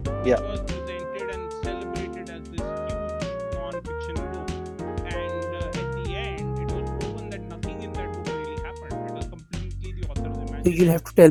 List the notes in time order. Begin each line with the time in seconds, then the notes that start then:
0.05 G1 G3 C4 F4 A4 D5, kick, closed hi-hat
0.24 closed hi-hat
0.37 closed hi-hat
0.55 kick, closed hi-hat
0.64 D5, closed hi-hat
0.68 D2 C5, snare
0.87 closed hi-hat
0.99 closed hi-hat
1.19 A#4, closed hi-hat
1.31 D2 A4, closed hi-hat
1.51 closed hi-hat
1.63 G3 C4 F4 A4, kick, closed hi-hat
1.82 closed hi-hat
1.94 D2, snare, closed hi-hat
2.13 closed hi-hat
2.27 closed hi-hat
2.45 closed hi-hat
2.58 D#2 G#3 C#4 F#4 A#4 D#5, kick, closed hi-hat
2.77 closed hi-hat
2.89 kick, closed hi-hat
3.09 closed hi-hat
3.20 A#1 C#5, snare, closed hi-hat
3.40 closed hi-hat
3.52 kick, closed hi-hat
3.72 C5, closed hi-hat
3.85 D#2 A#4, closed hi-hat
4.03 closed hi-hat
4.15 G#3 C#4 F#4 C#5, kick, closed hi-hat
4.34 closed hi-hat
4.48 E2, snare, closed hi-hat
4.66 closed hi-hat
4.79 F2 F3 A#3 D#4 G4, closed hi-hat
4.87 G#4
4.98 kick, closed hi-hat
5.11 C5, kick, closed hi-hat
5.29 closed hi-hat
5.42 closed hi-hat
5.61 kick, closed hi-hat
5.73 C2 A#4, snare, closed hi-hat
5.92 closed hi-hat
6.05 G4, kick, closed hi-hat
6.24 closed hi-hat
6.37 C2 G#4, closed hi-hat
6.56 closed hi-hat
6.68 F3 A#3 D#4 G4, kick, closed hi-hat
6.76 G#4
6.87 closed hi-hat
7.01 G#1, snare, closed hi-hat
7.18 closed hi-hat
7.32 closed hi-hat
7.50 closed hi-hat
7.63 F2 G#3 A#3 D#4 G4, kick, closed hi-hat
7.82 closed hi-hat
7.94 G#4, kick, closed hi-hat
8.14 closed hi-hat
8.25 D#2 A#4, snare, closed hi-hat
8.44 closed hi-hat
8.57 kick, closed hi-hat
8.76 closed hi-hat
8.90 A#2 G3 G#3 A#3 D#4 F4, closed hi-hat
9.09 closed hi-hat
9.21 kick, closed hi-hat
9.39 muted upright bass stroke, closed hi-hat
9.53 F#1, snare, closed hi-hat
9.71 closed hi-hat
9.84 closed hi-hat
10.03 kick, closed hi-hat
10.16 G1 A3 A#3 C4 F4, kick, closed hi-hat
10.35 closed hi-hat
10.47 closed hi-hat
10.66 kick, closed hi-hat
10.78 A1, snare, closed hi-hat
10.98 closed hi-hat
11.10 closed hi-hat